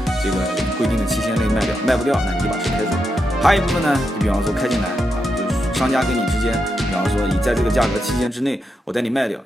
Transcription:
0.07 B1 B3 C#4 D#4 D#5 F#5, kick, closed hi-hat, crash
0.20 closed hi-hat
0.32 B1 B3 C#4 D#4, closed hi-hat
0.46 D#5, closed hi-hat
0.59 B1, snare, clap, closed hi-hat
0.72 closed hi-hat
0.84 B2 B3 C#4 D#4 C#5, kick, closed hi-hat
0.98 closed hi-hat
1.10 B1 D#5, closed hi-hat
1.23 closed hi-hat
1.36 B1 B3 C#4 D#4 C#5 F#5, kick, closed hi-hat
1.49 B1, closed hi-hat
1.62 B1 D#5, snare, clap, closed hi-hat
1.75 closed hi-hat
1.88 B1 B3 C#4 D#4 F5, open hi-hat
2.01 closed hi-hat
2.14 F1 F3 C4 G4 A4 F#5, kick, closed hi-hat
2.27 closed hi-hat
2.40 F1 A3 D#4 F4, closed hi-hat
2.53 F5, closed hi-hat
2.66 F1, snare, clap, closed hi-hat
2.79 closed hi-hat
2.91 F2 A3 D#4 F4 C#5, closed hi-hat
3.05 closed hi-hat
3.17 F1 D5, kick, closed hi-hat
3.30 C5, closed hi-hat
3.43 F1 A3 D#4 F4 D#5, kick, closed hi-hat
3.56 F1 C#5, closed hi-hat
3.69 F1 C5, snare, clap, closed hi-hat
3.82 closed hi-hat
3.95 F1 A3 D#4 G4 C5, open hi-hat
4.08 closed hi-hat
4.21 A#1 A#3 C#4 F4 D#5, kick, closed hi-hat
4.34 closed hi-hat
4.47 A#1 A#3 C#4 F4, closed hi-hat
4.60 closed hi-hat
4.72 A#1, snare, clap, closed hi-hat
4.86 closed hi-hat
4.98 A#2 A#3 C#4 F4, kick, closed hi-hat
5.11 closed hi-hat
5.24 A#1 D#5, closed hi-hat
5.37 closed hi-hat
5.50 A#1 A#3 C#4 F4 C#5, kick, closed hi-hat
5.63 A#1, closed hi-hat
5.76 A#1 D#5, snare, clap, closed hi-hat
5.89 closed hi-hat
6.02 A#1 A#3 C#4 F4 F5, open hi-hat
6.15 closed hi-hat
6.28 G#1 G#3 B3 D#4, kick, closed hi-hat
6.41 closed hi-hat
6.53 G#1 B3 D#4 G#4, closed hi-hat
6.66 closed hi-hat
6.79 G#1, snare, clap, closed hi-hat
6.92 closed hi-hat
7.05 G#2 B3 D#4 G#4, kick, closed hi-hat
7.18 closed hi-hat
7.31 G#1 C#5, kick, closed hi-hat
7.44 closed hi-hat
7.57 G#1 B3 D#4 G#4 D#5, kick, closed hi-hat
7.70 G#1, closed hi-hat
7.83 G#1 B4, snare, clap, closed hi-hat
7.96 closed hi-hat
8.09 G#1 B3 D#4 G#4, open hi-hat
8.21 closed hi-hat

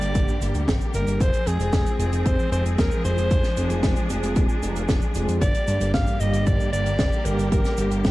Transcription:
Already playing: G2 D3 G3 A#3 D4 G4 D5
0.01 G1, closed hi-hat, cabasa
0.15 G1, kick, closed hi-hat, cabasa
0.28 cabasa
0.41 G1 G2 G3 A#3 D4 A#4, closed hi-hat, cabasa
0.55 D2, closed hi-hat, cabasa
0.68 G1, kick, snare, closed hi-hat, cabasa
0.81 cabasa
0.94 G1 G3 A#3 D4 G4 A#4, closed hi-hat, cabasa
1.07 G1, closed hi-hat, cabasa
1.20 F1 F3 G#3 C4 G#4 C5, kick, closed hi-hat, cabasa
1.33 closed hi-hat, cabasa
1.47 F2 G#3 C4 F4 G#4, closed hi-hat, cabasa
1.60 F1, closed hi-hat, cabasa
1.73 F1, kick, snare, closed hi-hat, cabasa
1.86 closed hi-hat, cabasa
1.99 F1 G#3 C4 F4 G#4, closed hi-hat, cabasa
2.12 F1, closed hi-hat, cabasa
2.25 F1 C5, kick, closed hi-hat, cabasa
2.39 cabasa
2.52 F1 G#3 C4 F4 A#4 C5, closed hi-hat, cabasa
2.65 F1, closed hi-hat, cabasa
2.78 D#1 A#4, kick, snare, closed hi-hat, cabasa
2.91 cabasa
3.04 F1 G#3 C4 F4 G#4 C5, closed hi-hat, cabasa
3.18 F1, closed hi-hat, cabasa
3.31 F1 D4, kick, closed hi-hat, cabasa
3.43 snare, closed hi-hat, cabasa
3.57 F1 G#3 C4 F4 G#4, closed hi-hat, cabasa
3.70 F1, closed hi-hat, cabasa
3.83 F1, kick, snare, closed hi-hat, cabasa
3.96 closed hi-hat, cabasa
4.10 F1 G#3 C4 F4 G#4, closed hi-hat, cabasa
4.23 F1, closed hi-hat, cabasa
4.36 D#1, kick, closed hi-hat, cabasa
4.49 cabasa
4.62 F1 G#3 C4 F4 A#4, closed hi-hat, cabasa
4.76 F1, closed hi-hat, cabasa
4.89 F1, kick, snare, closed hi-hat, cabasa
5.02 cabasa
5.14 F1 G#3 C4 F4 G#4, closed hi-hat, cabasa
5.28 F2, closed hi-hat, cabasa
5.41 G1 D3 G3 A#3 G4 D5, kick, closed hi-hat, cabasa
5.54 closed hi-hat, cabasa
5.68 G2 G3 A#3 D4 G4, closed hi-hat, cabasa
5.81 G1, closed hi-hat, cabasa
5.94 G1 F5, kick, snare, closed hi-hat, cabasa
6.07 closed hi-hat, cabasa
6.20 G1 G2 G3 A#3 D4 G4 D#5, closed hi-hat, cabasa
6.33 G1, closed hi-hat, cabasa
6.46 G1 D5, kick, closed hi-hat, cabasa
6.60 cabasa
6.73 G1 G2 G3 A#3 D4 A#4 D5, closed hi-hat, cabasa
6.86 G1, closed hi-hat, cabasa
6.99 F1, kick, snare, closed hi-hat, cabasa
7.13 cabasa
7.25 G1 G2 G3 A#3 D4 G4 A#4, closed hi-hat, cabasa
7.39 G1, closed hi-hat, cabasa
7.52 G1 A#4, kick, closed hi-hat, cabasa
7.65 snare, closed hi-hat, cabasa
7.77 G1 G2 G3 A#3 D4 G4, closed hi-hat, cabasa
7.91 G1, closed hi-hat, cabasa
8.04 G1, kick, snare, closed hi-hat, cabasa

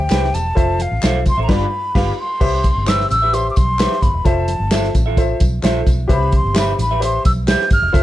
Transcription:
Already playing: G5
0.10 C2 G4 B4 C5 E5, snare, clap, closed hi-hat, tambourine, high conga
0.24 snare
0.33 E1 A5, closed hi-hat, tambourine, muted conga, high conga, low conga
0.55 F1 F4 A4 C5 E5, kick, closed hi-hat, low conga
0.79 F5, closed hi-hat, muted conga, high conga
0.92 A1
1.02 B1 F4 A4 C5 E5, snare, clap, closed hi-hat, tambourine, muted conga, high conga
1.26 C6, kick, closed hi-hat, tambourine, muted conga, high conga, low conga
1.38 A1 A4 C5 E5
1.43 A#5
1.48 G1 G2 F4 G4 B4 D5 F5, kick, snare, crash
1.53 B5
1.94 G1 F4 G4 B4 F5, kick, snare, crash
2.19 C6
2.40 C2 C3 G4 B4 C5 E5, kick, crash, muted conga, low conga
2.63 kick, closed hi-hat, tambourine, high conga
2.76 G1
2.87 G4 B4 C5 E5 E6, snare, clap, closed hi-hat, tambourine, muted conga, high conga
3.01 snare
3.10 A1 E6, closed hi-hat, tambourine, high conga, low conga
3.22 G4 B4 E5
3.33 G4 B4 C5 E5 C6, closed hi-hat, tambourine, muted conga
3.51 D6
3.56 B1 C6, kick, closed hi-hat, tambourine, muted conga, high conga
3.79 G4 B4 C5 E5, snare, clap, closed hi-hat, tambourine, muted conga, high conga
3.92 snare
4.02 G1 B5, kick, closed hi-hat, tambourine, muted conga, high conga
4.14 E1
4.24 F1 F4 A4 C5 E5 A5, kick, closed hi-hat, muted conga, low conga
4.48 closed hi-hat, muted conga, high conga
4.60 G1
4.71 F4 A4 C5 E5, snare, clap, closed hi-hat, tambourine, muted conga, high conga
4.84 snare
4.95 A1, kick, closed hi-hat, tambourine, muted conga, high conga, low conga
5.06 F4 A4 E5
5.17 F4 A4 C5 E5, kick, closed hi-hat, tambourine, muted conga
5.40 B1, kick, closed hi-hat, tambourine, muted conga, high conga
5.62 A#1 F4 A4 C5 E5, snare, clap, closed hi-hat, tambourine, muted conga, high conga
5.86 B1, kick, closed hi-hat, tambourine, muted conga, high conga
6.08 C2 C3 G4 B4 C5 E5, kick, closed hi-hat, tambourine, muted conga, low conga
6.13 B5
6.32 kick, closed hi-hat, muted conga, high conga
6.36 C6
6.44 G1
6.54 G4 B4 C5 E5, snare, clap, closed hi-hat, tambourine, high conga
6.58 E5 B5
6.79 A1 B5, closed hi-hat, tambourine, muted conga, high conga, low conga
6.91 G4 B4 E5
7.00 G4 B4 C5 E5, closed hi-hat, tambourine, muted conga
7.04 C6
7.25 B1 E6, kick, closed hi-hat, tambourine, muted conga, high conga
7.47 G4 B4 C5 E5 G6, snare, clap, closed hi-hat, tambourine, muted conga, high conga
7.61 snare
7.70 G1 F6, kick, closed hi-hat, tambourine, muted conga, high conga
7.82 E1
7.92 F1 F4 A4 C5 E5, kick, closed hi-hat, tambourine, muted conga, low conga

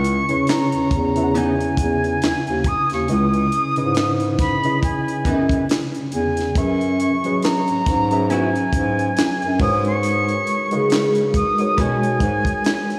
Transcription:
Already playing: C#2 C#3 C#4 E4 B4 D#5 C#6
0.04 closed hi-hat
0.29 E2 C#3 C#4 E4 B4 C#5, closed hi-hat
0.47 A#5, snare, clap, closed hi-hat
0.72 E2, closed hi-hat
0.91 E2, kick, closed hi-hat
1.15 C#3 C#4 E4 B4 E5, closed hi-hat
1.24 F#5
1.35 E3 B3 D#4 G#5, closed hi-hat
1.61 closed hi-hat
1.77 E2, kick, closed hi-hat
2.04 closed hi-hat
2.22 D#2, snare, clap, closed hi-hat
2.47 D#2, closed hi-hat
2.64 D#6, kick, closed hi-hat
2.90 D#2 C#6, snare, closed hi-hat
3.08 C#2 C#3 C#4 E4 B4 D#5 D#6, closed hi-hat
3.34 closed hi-hat
3.52 closed hi-hat
3.76 G#2 C#3 C#4 D#4 B4 D#5, closed hi-hat
3.84 E4
3.95 snare, clap, closed hi-hat
4.20 closed hi-hat
4.39 B5, kick, snare, closed hi-hat
4.63 C#3 C#4 E4 B4 D#5, closed hi-hat
4.82 G#5, muted hollow-body jazz guitar stroke, kick, closed hi-hat
5.08 closed hi-hat
5.25 F#2 E3 B3 D#4, kick, closed hi-hat
5.49 kick, closed hi-hat
5.69 snare, clap, closed hi-hat
5.95 closed hi-hat
6.12 E2 G#5, closed hi-hat
6.37 snare, closed hi-hat
6.55 F#2 F#3 C#4 G#4 B4 E5 C#6, kick, closed hi-hat
6.81 closed hi-hat
7.00 closed hi-hat
7.24 G#2 F#3 C#4 G#4 B4 D#5, closed hi-hat
7.42 A#5, snare, clap, closed hi-hat
7.68 G#2, closed hi-hat
7.86 G#2, kick, snare, closed hi-hat
8.11 F#3 C#4 G#4 B4 E5, closed hi-hat
8.30 B3 E4 F#4 G#5, closed hi-hat
8.56 closed hi-hat
8.73 G#2, kick, closed hi-hat
8.99 closed hi-hat
9.17 F#2, snare, clap, closed hi-hat
9.42 F#2, closed hi-hat
9.59 G#2 G#3 D#4 F#4 A#4 B4 C#5 D#6, kick, open hi-hat
9.85 C#6, closed hi-hat
10.03 closed hi-hat
10.28 closed hi-hat
10.47 closed hi-hat
10.71 C#3 G#3 D#4 F#4 A#4 B4 D#5, closed hi-hat
10.90 snare, clap, closed hi-hat
11.15 closed hi-hat
11.34 D#6, kick, closed hi-hat
11.58 G#3 D#4 F#4 A#4 B4 C#5, closed hi-hat
11.77 B2 B3 C#4 F#4 G#5, kick, closed hi-hat
12.03 closed hi-hat
12.20 G#2, kick, closed hi-hat
12.45 kick, closed hi-hat
12.64 snare, clap, closed hi-hat
12.90 closed hi-hat

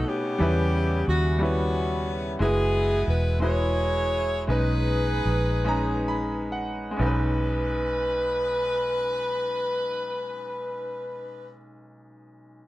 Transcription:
Already playing: B2 A3 D#4 F#4 B4
0.07 B3 C#4 G4
0.39 E2 C#3 G3 C#4 E4 B4
1.08 D#2 F#4
1.39 G3 C#4 E4 F#4
1.43 B3 C#4 B4
2.39 F#1 G#3 E4 F#4 G#4 B4
2.43 B3
3.08 E1 B4
3.40 G#3 E4 F#4 G#4 C#5
3.44 B4
4.47 B1 G#3 B3 C#4 D#4 B4
4.52 D#4 G#4
5.25 A#1
5.65 G#3 C#4 D#4 A#5
6.08 B5
6.52 F#5
6.91 G#3
6.96 B1 C#4
7.00 D#4 B4
7.07 B4

